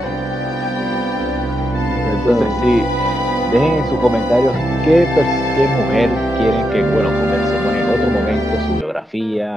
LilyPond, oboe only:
\new Staff \with { instrumentName = "Oboe" } { \time 4/4 \key g \mixolydian \tempo 4 = 54 g''4. a''8 b''4. b''8 | a''4. g''8 f''4. g''8 | }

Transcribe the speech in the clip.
Entonces, sí, dejen en sus comentarios qué, mujer quieren que, bueno, conversemos en otro momento, su biografía,